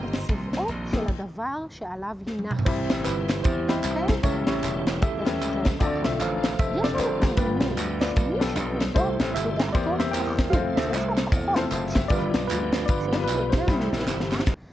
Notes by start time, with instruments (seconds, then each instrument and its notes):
Already playing: slap bass G1, grand piano C3 D#4, tonewheel organ D#3 A#3 C4 G4, string section D#5 G5 A#5 C6
0.13 snare, closed hi-hat
0.29 slap bass C2, kick, closed hi-hat
0.53 snare, closed hi-hat
0.68 slap bass A#1, closed hi-hat
0.92 grand piano A#3 D#4 G4 A4, kick, snare, closed hi-hat
1.08 kick, crash
2.27 snare
2.39 high tom
2.51 mid tom
2.59 floor tom
2.65 slap bass C2, grand piano C3 C4 E4 G4 E5 B5, tonewheel organ E3 G3 C4 G4, tine electric piano E4 G4 C5, kick, crash, tambourine
2.90 slap bass A1, snare, closed hi-hat, tambourine
3.04 slap bass G1, tine electric piano E4 G4 B4, clap, closed hi-hat, tambourine
3.29 snare, clap, closed hi-hat, tambourine
3.44 slap bass E2, tine electric piano E4 G4 C5, kick, closed hi-hat, tambourine
3.68 grand piano C4 E4 G4 D#5 B5, snare, closed hi-hat, tambourine
3.75 grand piano E5
3.84 slap bass C2, clap, closed hi-hat, tambourine
4.08 kick, snare, closed hi-hat, tambourine
4.23 slap bass C#2, grand piano C#3 C#4 E4 G4 A4 E5, tonewheel organ E3 G3 A3 C#4 G4, tine electric piano E4 G4 C#5, kick, closed hi-hat, tambourine
4.47 slap bass A1, tine electric piano E4 G4 C#5, snare, closed hi-hat, tambourine
4.63 slap bass E1, clap, closed hi-hat, tambourine
4.87 snare, clap, closed hi-hat, tambourine
5.02 slap bass C#2, tine electric piano G4 A4 E5, kick, closed hi-hat, tambourine
5.25 slap bass E2, grand piano C#4 E4 G4 A4 B4, snare, closed hi-hat, tambourine
5.42 slap bass C#2, clap, closed hi-hat, tambourine
5.65 kick, snare, closed hi-hat, tambourine
5.79 slap bass D2, grand piano D3 C4 D4 E4 A4 D5, tonewheel organ E3 D4, tine electric piano F4 A4 D5, kick, closed hi-hat, tambourine
5.83 tonewheel organ A3 C4 A4, grand piano F4
5.88 tonewheel organ F3
6.04 slap bass B1, tine electric piano E5, snare, closed hi-hat, tambourine
6.20 slap bass A1, tine electric piano A4 C5 F5, clap, closed hi-hat, tambourine
6.44 snare, clap, closed hi-hat, tambourine
6.59 slap bass F1, tine electric piano A4 C5 E5, kick, closed hi-hat, tambourine
6.82 grand piano C4 D4 E4 A4 D5, tine electric piano D5, snare, closed hi-hat, tambourine
6.98 slap bass G1, tine electric piano F4 A4 C5, clap, closed hi-hat, tambourine
7.22 kick, snare, closed hi-hat, tambourine
7.36 slap bass G1, grand piano G2 B3 D4 F4 G4 D5, tonewheel organ F3 G3 A3 D4 G4, tine electric piano D4 F4 B4, kick, closed hi-hat, tambourine
7.44 tonewheel organ B3
7.61 slap bass B1, snare, closed hi-hat, tambourine
7.77 slap bass D2, clap, closed hi-hat, tambourine
8.01 tine electric piano F4 B4 D5, snare, clap, closed hi-hat, tambourine
8.16 slap bass B1, kick, closed hi-hat, tambourine
8.39 grand piano B3 D4 F4 G4 A4, snare, closed hi-hat, tambourine
8.56 slap bass B1, clap, closed hi-hat, tambourine
8.80 snare, closed hi-hat, tambourine
8.94 slap bass C2, grand piano C3 A3 C4 E4 G4 C5, tonewheel organ G3 A3 C4 E4 A4, tine electric piano E4 A4 C5, kick, closed hi-hat, tambourine
9.20 slap bass A1, snare, closed hi-hat, tambourine
9.35 slap bass G1, tine electric piano G4 A4 E5, clap, closed hi-hat, tambourine
9.60 snare, clap, closed hi-hat, tambourine
9.73 slap bass E2, grand piano E3 A#3 C4 E4 G4 C5, tonewheel organ G3 A#3 C4 D#4 A#4, tine electric piano G4 A#4 D5, kick, closed hi-hat, tambourine
9.79 tonewheel organ E4
9.98 grand piano A#3 C4 E4 G4 C5, tine electric piano E5, snare, closed hi-hat, tambourine
10.11 slap bass E2, tine electric piano A#4 C5 G5, clap, closed hi-hat, tambourine
10.38 kick, snare, closed hi-hat, tambourine
10.50 slap bass F2, grand piano G3 C4 E4 F4 C5, tonewheel organ C4 E5, tine electric piano A4 C5 F5, kick, closed hi-hat, tambourine
10.54 tonewheel organ C3 A3 A4, grand piano A3
10.76 slap bass D2, tine electric piano A4 C5 E5, snare, closed hi-hat, tambourine
10.92 slap bass C2, clap, closed hi-hat, tambourine
11.17 snare, clap, closed hi-hat, tambourine
11.32 slap bass E2, kick, closed hi-hat, tambourine
11.56 grand piano A3 C4 E4 F4 C5 A5, snare, closed hi-hat, tambourine
11.71 slap bass F#1, grand piano C5 F5 A5, clap, closed hi-hat, tambourine
11.95 grand piano G4 E5, kick, snare, closed hi-hat, tambourine
12.08 slap bass G1, grand piano G2 G3 B3 D4 F4 A#4, tonewheel organ F3 G3 B3 D4 G4, tine electric piano F4 B4 D5, kick, closed hi-hat, tambourine
12.16 grand piano B4
12.34 slap bass B1, snare, closed hi-hat, tambourine
12.47 slap bass D2, tine electric piano D4 F4 B4, clap, closed hi-hat, tambourine
12.72 snare, clap, closed hi-hat, tambourine
12.86 slap bass G1, tine electric piano F4 D5, kick, closed hi-hat, tambourine
12.90 tine electric piano B4
13.13 grand piano G3 B3 D4 F4 A#4, snare, closed hi-hat, tambourine
13.19 grand piano B4
13.24 tine electric piano B4, closed hi-hat
13.29 slap bass B1, clap, tambourine
13.50 tine electric piano C5, kick, snare, closed hi-hat
13.54 tine electric piano E4 G4, tambourine
13.67 slap bass C2, grand piano C3 G3 C4 E4 B5, tonewheel organ E3 G3 C4 F4, kick, snare, tambourine
13.72 tonewheel organ G4
13.80 snare
13.92 slap bass A1, snare, tambourine
13.99 snare
14.07 slap bass G1, snare, clap, tambourine
14.20 snare
14.32 snare, clap, tambourine
14.39 snare
14.46 slap bass B1, kick, snare, tambourine